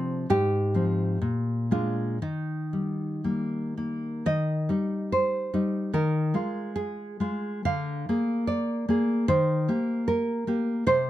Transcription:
nylon-string guitar
Already playing: C3 F3 C4 D4
0.30 G#2 G4
0.74 F3 C4
1.22 A#2
1.71 G#3 D4 F4
2.22 D#3 D#4
2.73 G3
3.24 G3 A#3
3.77 A#3
4.26 D#3 D#5
4.69 G3 D#4
5.12 C5
5.54 G3 D#4
5.94 D#3 A#4
6.34 G#3 F4
6.76 G#4
7.20 G#3 F4
7.65 D3 F5
8.09 A#3 G#4
8.47 D5
8.89 A#3 G#4
9.28 D#3 C5
9.69 A#3 G4
10.08 A#4
10.47 A#3 G4
10.87 C3 C5

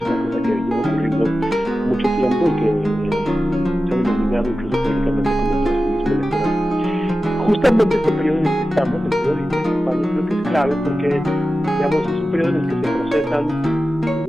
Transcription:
hollow-body jazz guitar
Already playing: A#4
0.05 A#2 A#3 C#4 E4
0.32 C#4
0.44 A#3
0.71 G#4
0.84 D#3 G3 C#4 E4
1.12 C#4
1.25 E3
1.42 A4
1.51 G3 A#4
1.65 G#2 G#3 B3 F#4
1.94 B3
2.04 G#3 G#4
2.31 F#4
2.46 D#3
2.85 G#3
3.12 A#4
3.26 D#3 F#3 C#4 F4
3.52 C#4
3.65 F3
3.91 F#3
4.05 G#2 G#3 C4 F#4 C5
4.45 A2
4.72 C3 A#4
4.84 C#3 G#3 C#4
5.25 G#3 G#4
5.52 C#4
5.65 G#2 F4
6.06 C#3 F#4
6.23 G4
6.31 D#3 G#4
6.44 F3 G#3 D#4 F4
6.71 D#4
6.84 F#3
7.09 F3
7.23 E3 G#3 D4 F#4 G#4
7.64 F#3
7.90 E3 A#4
8.04 D#3 F#3 C#4 F#4
8.45 F#3 G#4
8.71 F#4
8.85 A#2
9.12 A#4
9.24 C#3
9.50 D#3 A#4
9.64 F3 G#3 D#4 F4
9.92 D#4
10.03 F#3
10.31 G#3
10.45 A#2 F#3 D4 F#4
10.71 D4
10.85 C#3
11.11 D3
11.25 D#3 F#3 C#4 F#4 A#4
11.64 F#3 G#4
11.92 A#4
12.04 A#2 F#4
12.44 C#3
12.70 B2
12.84 A#2 A#3 C#4 E4 A#4
13.11 C#5
13.24 B2 A#4
13.49 C#3
13.64 D#3 A#3 E4 G4
14.03 A#3
14.07 C#5

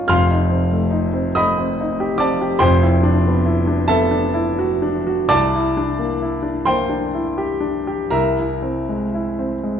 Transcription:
grand piano
Already playing: A#3 C#4 D#4 F4 C#5 A5 C#6
0.08 F1 F2 F5 C6 F6
0.31 D#4
0.50 C4
0.72 A3
0.91 D#4
1.13 C4
1.35 A3 D#5 B5 D#6
1.58 C4
1.81 D#4
2.00 G4
2.18 C4 D5 A5 D6
2.42 G4
2.59 F1 F2 C5 G5 C6
2.82 E4
3.03 D4
3.27 B3
3.45 E4
3.67 D4
3.88 B3 A4 E5 A5
4.11 D4
4.34 E4
4.59 F#4
4.82 D4
5.07 F#4
5.29 C2 D5 A5 D6
5.54 E4
5.77 D4
5.99 A#3
6.22 E4
6.43 D4
6.65 A#3 C5 G5 C6
6.89 D4
7.14 E4
7.38 G4
7.60 D4
7.87 G4
8.10 C2 A#4 E5 A#5
8.39 E4
8.62 C4
8.89 G#3
9.14 E4
9.39 C4
9.63 G#3

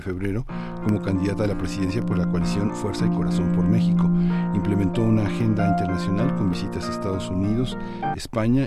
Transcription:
harp
0.49 A#1
0.82 F4
1.15 D4
1.46 F2
1.77 F3
2.11 F4
2.41 A#1
2.69 D4
2.99 F3
3.30 F2
3.61 F3
3.96 F4
4.30 A#1 A#4
4.62 F4
4.93 D4 D5
5.26 F2
5.58 F3 F5
5.88 F4 C5
6.19 A#1 D5
6.51 A#4
6.82 A#3 D#5
7.13 A#2
7.43 G3
7.71 A#4
8.02 D2 G5

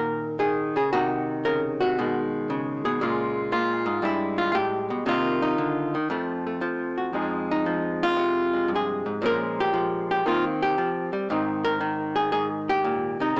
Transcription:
hollow-body jazz guitar
Already playing: A#2 D#3 D#4 F#4 A#4
0.39 D#3 G#4
0.76 C#3 G#4
0.92 C3 D#3 D#4 F#4
1.45 C#3 A#4
1.80 C3 F#4
1.98 B2 D#3 G#3
2.50 C#3
2.85 B2 G#4
3.01 A#2 C#3 G#3 F4
3.52 A#2 F4
3.86 G#2
4.02 G2 G3 G#3 E4
4.38 F4
4.52 A2 F4 G4
4.90 B2
5.06 C3 D#3 A#3 D#4 F4
5.42 D#4
5.58 D3
5.95 D#3
6.10 F2 F3 A3
6.47 A3
6.61 F3
6.97 F#4
7.13 F2 F3 G#3 D#4 G#4
7.51 D#4
7.66 F3
8.03 F4
8.17 C3
8.53 G#3
8.68 G2
8.75 G#4
9.06 G#2
9.21 A#2 F3 G#3 C#4
9.26 A#4
9.60 G4
9.74 F3
10.11 G4
10.26 D#3 A#3 C4 F4
10.62 G4
10.78 F3
11.13 G3
11.30 G#2 D#3 C4 D#4
11.65 A#4
11.81 D#3
12.16 G#4
12.32 G#2 G#4
12.70 G4
12.85 A#2
13.20 C3 D#4

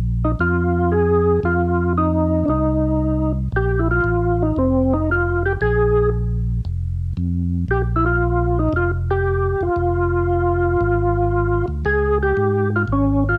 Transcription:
tonewheel organ
Already playing: A#1
0.24 D#4
0.39 F2 F4
0.92 G#4
1.43 F2 F4
1.98 D#4
2.45 C2 D4
2.50 D#4
3.52 A#1 G4
3.79 E4
3.91 F4
4.04 A1
4.42 D#4
4.56 F1 C4
4.93 D#4
5.11 F4
5.46 G4
5.61 A#1 G#4
6.65 F1
7.17 F2
7.68 A#1 G4
7.96 E4
8.06 F4
8.59 D#4
8.73 F1 F4
9.11 G4
9.61 F1 F4
9.76 F1
10.81 G#1
11.68 D2
11.85 C#2 G#4
12.23 G4
12.37 G#2
12.76 F4
12.88 G#1
12.92 C#4
13.29 F4

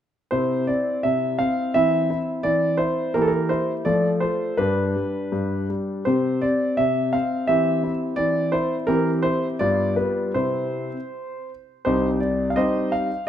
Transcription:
grand piano
0.31 C3 C4 E4 C5
0.67 C4 D5
1.03 C3 E5
1.39 C4 F5
1.74 E3 C4 E4 E5
2.10 E4
2.43 E3 D5
2.77 E4 C5
3.14 E3 A#3 G4 A#4
3.22 A4
3.28 A#4
3.49 E4 C5
3.85 F3 A3 A4 D5
4.20 F4 C5
4.57 G2 D4 G4 B4
4.96 G3
5.32 G2
5.70 G3
6.05 C3 C4 G4 C5
6.41 C4 D5
6.77 C3 E5
7.13 C4 F5
7.47 E3 C4 G4 E5
7.83 E4
8.16 E3 D5
8.52 E4 C5
8.87 E3 C4 G4 A#4
9.23 E4 C5
9.59 G2 B3 F4 D5
9.96 G3 B4
10.34 C3 C4 E4 C5
11.85 C2 C3 D#4 G4 C5
12.20 D5
12.50 F5
12.56 G3 C4 D#4 G4 C5 D#5
12.92 F5

